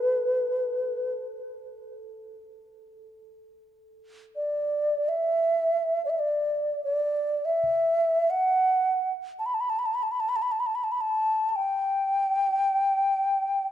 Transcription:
0.00 7.62 A4 soft
0.00 1.13 B4 medium
4.36 5.10 D5 medium
5.09 6.05 E5 medium
6.05 6.11 D5 medium
6.10 6.20 E5 medium
6.19 6.83 D5 medium
6.84 7.47 D5 medium
7.45 8.32 E5 medium
8.30 9.13 F#5 medium
9.39 9.47 A5 medium
9.46 9.56 B5 medium
9.54 9.62 A5 medium
9.60 9.71 B5 medium
9.70 9.80 A5 medium
9.79 9.87 B5 medium
9.86 9.96 A5 medium
9.94 10.04 B5 medium
10.03 10.13 A5 medium
10.12 10.22 B5 medium
10.20 10.31 A5 medium
10.29 10.37 B5 medium
10.36 10.44 A5 medium
10.42 10.53 B5 medium
10.52 10.61 A5 medium
10.60 10.68 B5 medium
10.66 10.77 A5 medium
10.75 10.85 B5 medium
10.84 10.93 A5 medium
10.92 11.02 B5 medium
11.01 11.49 A5 medium
11.49 11.57 A5 soft
11.56 13.72 G5 medium

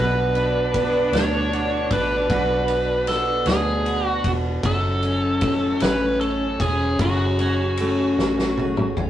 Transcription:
0.00 1.10 B1 loud
0.00 2.29 B2 medium
0.00 4.32 D4 loud
0.00 1.53 F#4 medium
0.00 1.17 B4 loud
0.35 1.13 D4 medium
0.35 ride soft
0.74 3.06 B3 medium
0.74 kick medium
0.74 ride medium
1.12 1.92 D2 medium
1.12 1.91 D4 medium
1.12 1.94 C#5 loud
1.12 snare loud
1.12 ride medium
1.53 2.31 F#4 medium
1.53 ride soft
1.91 2.28 A1 medium
1.91 2.68 D4 medium
1.91 3.08 B4 loud
1.91 kick medium
1.91 ride medium
2.30 3.43 B1 loud
2.30 4.64 B2 medium
2.30 3.85 F#4 medium
2.30 kick medium
2.30 ride medium
2.68 3.46 D4 medium
2.68 ride medium
3.07 4.71 B3 medium
3.07 3.47 A4 medium
3.07 snare soft
3.07 ride medium
3.46 4.20 D2 medium
3.46 4.25 D4 medium
3.46 4.08 G#4 loud
3.46 snare loud
3.46 ride medium
3.86 7.00 F#4 medium
3.86 ride soft
4.08 4.31 F#4 loud
4.24 4.61 E1 medium
4.24 4.72 D4 medium
4.24 kick medium
4.24 ride medium
4.63 5.77 F#1 loud
4.63 6.99 F#2 medium
4.63 7.74 C#4 loud
4.63 5.82 A4 medium
4.63 kick loud
4.63 ride medium
5.03 5.80 C#4 medium
5.03 ride soft
5.41 7.79 A3 medium
5.41 kick loud
5.41 ride medium
5.80 6.56 A1 loud
5.80 6.59 C#4 medium
5.80 6.20 B4 loud
5.80 snare loud
5.80 ride medium
6.21 6.61 A4 medium
6.21 ride soft
6.60 6.97 E1 medium
6.60 7.39 C#4 medium
6.60 6.97 G#4 medium
6.60 kick medium
6.60 ride medium
6.99 8.14 F#1 loud
6.99 9.10 F#2 medium
6.99 8.94 F#4 medium
6.99 8.58 G#4 medium
6.99 kick medium
6.99 ride medium
7.39 8.18 C#4 medium
7.39 ride soft
7.77 9.10 A3 medium
7.77 8.93 C#4 loud
7.77 ride medium
8.18 8.93 A1 medium
8.18 8.96 C#4 medium
8.18 snare medium
8.39 snare medium
8.58 9.10 G#4 medium
8.58 high tom medium
8.77 mid tom medium
8.97 9.10 A1 medium
8.97 9.10 C#4 medium
8.97 mid tom loud

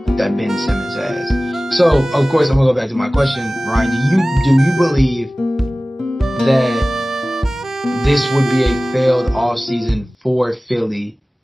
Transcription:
0.05 0.64 G2 medium
0.05 0.66 D3 medium
0.05 0.47 B3 medium
0.05 1.09 F4 medium
0.05 2.32 G4 medium
0.05 kick medium
0.47 1.29 B3 medium
0.47 0.67 A#4 loud
0.68 1.26 D3 medium
0.68 1.13 F5 medium
0.68 kick medium
1.09 1.69 F4 medium
1.09 1.50 G5 medium
1.29 1.87 D3 medium
1.29 2.50 B3 medium
1.29 kick medium
1.53 1.75 F5 medium
1.71 2.50 F4 medium
1.71 1.95 G5 medium
1.92 2.49 D3 medium
1.92 2.52 B4 medium
1.92 kick medium
2.32 2.42 E4 medium
2.42 2.53 G4 soft
2.53 3.10 G2 medium
2.53 kick medium
2.95 3.75 B3 medium
3.14 3.72 D3 medium
3.14 3.37 F5 medium
3.14 kick medium
3.36 4.15 G5 medium
3.56 4.16 F4 medium
3.75 4.33 D3 medium
3.75 4.96 B3 medium
3.75 kick medium
4.17 4.96 F4 medium
4.17 4.57 A#5 medium
4.37 4.94 D3 medium
4.37 kick medium
4.58 4.91 G5 medium
4.76 7.22 G4 medium
4.97 5.55 C3 medium
4.97 kick medium
5.38 6.20 A#3 medium
5.59 6.16 E3 medium
5.59 kick medium
5.99 6.60 C4 medium
6.19 6.77 C3 medium
6.19 6.39 G3 medium
6.19 7.40 D5 loud
6.19 kick medium
6.39 7.42 A#3 soft
6.61 7.41 C4 medium
6.81 7.39 E3 medium
6.81 kick medium
7.23 7.44 E4 medium
7.42 8.00 G2 medium
7.42 7.65 A#4 medium
7.42 kick medium
7.63 7.83 G4 medium
7.84 8.64 B3 medium
7.84 9.65 G4 loud
8.04 8.62 D3 medium
8.04 kick medium
8.45 9.05 F4 medium
8.65 9.22 D3 medium
8.65 9.86 B3 medium
8.65 kick medium
9.06 9.66 F4 medium
9.26 9.84 D3 medium
9.26 kick medium
9.68 9.86 F4 medium
9.89 10.15 C3 medium
9.89 kick medium

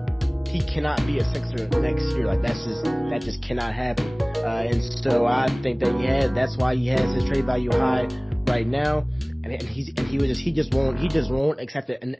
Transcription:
0.00 1.68 E3 medium
0.00 1.68 G#3 medium
0.00 1.69 A#3 medium
0.00 1.69 D#4 medium
0.00 0.19 F#5 loud
0.08 muted upright bass stroke soft
0.08 kick medium
0.21 0.93 C#2 loud
0.21 kick medium
0.21 closed hi-hat medium
0.46 closed hi-hat medium
0.60 kick medium
0.60 closed hi-hat medium
0.97 1.69 A#1 loud
0.97 snare loud
0.97 closed hi-hat loud
1.20 kick loud
1.20 closed hi-hat medium
1.35 closed hi-hat medium
1.58 closed hi-hat medium
1.71 2.44 B1 loud
1.71 1.79 C#3 medium
1.71 2.79 B3 medium
1.71 2.79 C#4 medium
1.71 2.80 A#4 medium
1.71 kick loud
1.71 closed hi-hat medium
1.77 2.81 D#3 medium
2.10 closed hi-hat medium
2.32 kick medium
2.47 3.05 A#1 medium
2.47 snare loud
2.47 closed hi-hat medium
2.83 3.12 D#3 medium
2.83 3.13 B3 medium
2.83 3.14 C#4 medium
2.83 3.14 F#4 medium
2.83 closed hi-hat medium
3.08 muted upright bass stroke soft
3.21 3.94 F#1 medium
3.21 closed hi-hat medium
3.60 closed hi-hat medium
3.97 4.69 A1 loud
3.97 4.19 F#4 soft
3.97 4.19 B4 medium
3.97 snare loud
3.97 closed hi-hat medium
4.20 4.34 G#4 medium
4.20 4.34 C#5 medium
4.20 kick medium
4.20 closed hi-hat soft
4.34 4.56 A#4 medium
4.34 4.56 D#5 medium
4.34 closed hi-hat medium
4.57 4.93 F#4 soft
4.57 4.93 B4 medium
4.72 5.44 A#1 medium
4.72 kick loud
4.72 closed hi-hat medium
5.08 5.37 G#3 medium
5.08 5.38 C#4 medium
5.08 5.38 E4 medium
5.08 5.39 A#4 medium
5.08 closed hi-hat medium
5.34 snare soft
5.48 6.05 C#2 medium
5.48 snare loud
5.48 closed hi-hat medium
5.83 6.39 G3 medium
5.83 6.40 C#4 medium
5.83 6.41 F#4 medium
5.83 6.41 B4 medium
5.83 closed hi-hat medium
6.08 muted upright bass stroke soft
6.08 kick medium
6.21 6.57 A1 loud
6.21 kick medium
6.21 closed hi-hat medium
6.60 6.95 B1 medium
6.60 kick medium
6.60 closed hi-hat medium
6.95 7.69 G1 medium
6.95 7.52 G3 medium
6.95 7.05 C4 medium
6.95 7.53 F#4 medium
6.95 7.54 B4 medium
6.95 snare loud
6.95 closed hi-hat medium
7.03 7.56 C#4 medium
7.20 kick medium
7.20 closed hi-hat soft
7.34 closed hi-hat medium
7.70 8.44 G#1 medium
7.70 8.00 G#3 medium
7.70 8.00 B3 medium
7.70 8.01 F#4 medium
7.70 8.02 A#4 loud
7.70 kick loud
7.70 closed hi-hat medium
8.10 closed hi-hat medium
8.32 kick medium
8.47 8.83 A#1 loud
8.47 snare loud
8.47 closed hi-hat medium
8.85 9.23 B1 medium
8.85 closed hi-hat medium
9.21 9.94 D#2 loud
9.21 closed hi-hat medium
9.60 closed hi-hat medium
9.97 10.69 F1 medium
9.97 snare loud
9.97 closed hi-hat loud
10.20 kick medium
10.20 closed hi-hat soft
10.35 closed hi-hat medium
10.72 11.40 F#1 medium
10.72 kick loud
10.72 closed hi-hat medium
11.10 closed hi-hat medium

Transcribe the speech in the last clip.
he cannot be a Sixer next year. Like that's just that just cannot happen. Uh, and so I think that he had that's why he has his trade value high right now. And, and he's and he was just he just won't he just won't accept an,